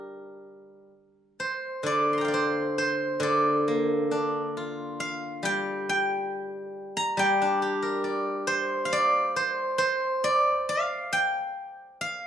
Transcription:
guzheng
Already playing: G3 D4 G4 A#4
1.40 C5
1.83 D3 D5
2.13 C6
2.18 G5 A#5
2.25 D5 F5
2.34 C5
2.78 C5
3.20 D3 D5
3.68 A#3
4.11 D4
4.57 F4
5.00 F5
5.43 G3 G5
5.89 G5
6.97 A#5
7.17 G3 G5
7.42 D4
7.62 G4
7.82 A#4
8.04 D5
8.47 C5
8.85 F5
8.93 D5
9.36 C5
9.78 C5
10.24 D5
10.69 F5
11.13 G5
12.01 F5

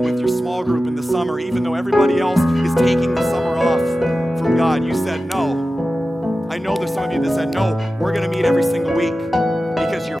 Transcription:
felt piano
Already playing: B2 D#4 B4
0.24 F#3
0.66 B2
1.09 F#3
1.51 B2
1.92 F#3 C#4 G#4
2.36 E2
2.77 B2 B4
3.17 E3 E5
3.61 B3 C#5
4.02 E3 B4
4.44 B2 E4 A4
4.90 F#2
5.34 C#3
5.78 E3
6.23 A3
6.68 E3 A5
6.97 F#5
7.12 C#3
7.27 D#5
7.57 A2
8.00 E3
8.43 C#4 B4
8.88 E4 C#5
9.33 E3 F#5
9.77 E5

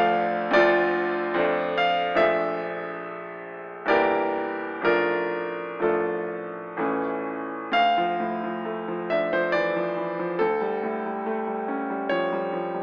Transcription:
grand piano
Already playing: D2 F3 A3 D4 A4 D5 F5
0.51 D2 F3 A3 D4 F4 A4 D5
1.34 F2 F3 A3 D4
1.78 F5
2.15 A#1 F3 A3 D4 E5
3.86 G1 E3 A#3 E4 A#4 D5
3.90 G4
4.81 A1 F3 A3 D4 A#4
4.86 F4
5.80 A1 F3 A3 D4 F4 A4
6.77 A1 E3 A3 C#4
7.72 D2 F5
7.98 F3
8.20 A2
8.44 F3
8.65 A3
8.88 F3
9.10 D4 E5
9.33 F3 C5
9.52 E3 D5
9.76 F3
9.97 E3
10.19 F3
10.39 D2 A4
10.61 G3
10.83 A2
11.06 G3
11.26 A3
11.48 G3
11.68 C#4
11.90 G3
12.09 F3 C#5
12.32 G3
12.53 F3
12.74 G3

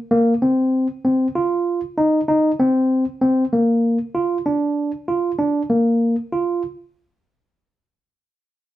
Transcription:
tine electric piano
0.11 A#3
0.42 C4
1.05 C4
1.35 F4
1.98 D#4
2.28 D#4
2.60 C4
3.22 C4
3.53 A#3
4.15 F4
4.46 D4
5.08 F4
5.39 D4
5.70 A#3
6.32 F4

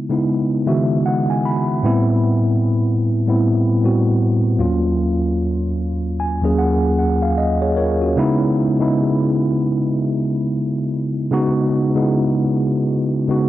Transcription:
tine electric piano
0.09 C#3 G#3 B3 D#4 E4
0.66 C#3 D#3 G#3 B3 F#4 E5
1.06 F#5
1.30 G#5
1.45 B5
1.83 A2 G3 B3 C4 E4
3.27 A2 G3 B3 C4 E4
3.82 A2 G3 B3 C4 F#4
4.58 D#2 F#3 A#3 C#4 F4
6.20 G#5
6.42 D#2 F#3 A#3 C#4 G#4
6.59 F#5
6.99 F#5
7.22 F5
7.38 D#5
7.61 G#4 C#5
7.77 F4 A#4 C#5
8.02 C#4 F#4
8.16 C#3 G#3 B3 D#4 E4
8.79 C#3 G#3 B3 D#4 E4
11.31 C#3 G#3 B3 D#4 F#4
11.95 C#3 G#3 B3 D#4 E4
13.28 C#3 G#3 B3 D#4 F#4

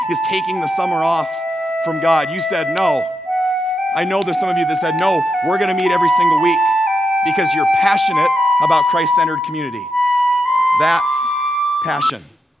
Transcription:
flute
0.03 A5
0.56 G5
1.12 E5
3.26 F#5
3.78 G5
4.30 F#5
4.83 A5
5.34 F#5
5.85 B5
6.38 A5
6.87 G5
8.12 C6
8.36 B5
9.91 B5
10.45 C6
10.97 D6
12.02 E6

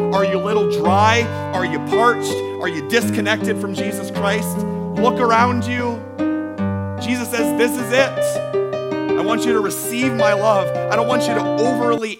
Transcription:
nylon-string guitar
Already playing: F2 F3 D4 G#4
0.15 D5
0.51 G#4
0.85 G2
1.20 D3
1.55 B3
1.92 G4
2.30 B4
2.65 G4
3.01 G#2
3.40 G3
3.77 G3 C4
4.15 F2
4.55 G#3
4.96 G#3 D4
5.37 G2
5.79 C4
6.18 C4 D#4
6.58 G2
6.98 B3
7.38 B3 D4
7.79 C3
7.98 D#5
8.17 D5
8.35 D#5
8.53 G4
8.73 D#5
8.91 D#4
9.09 G4
9.28 D#5
9.47 G4
9.65 D#4
9.84 G4
10.02 C3
10.19 D5
10.37 C5
10.55 D5
10.75 F4
10.93 D5
11.11 D4
11.28 F4
11.45 D5
11.65 F4
11.82 D4

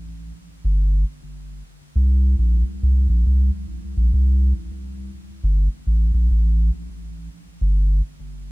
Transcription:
sub bass
0.65 G1
1.96 C2
2.39 A#1
2.83 C2
3.09 A#1
3.26 C2
3.97 A#1
4.13 C2
5.44 G1
5.87 A1
6.14 A#1
6.31 A1
7.61 G1

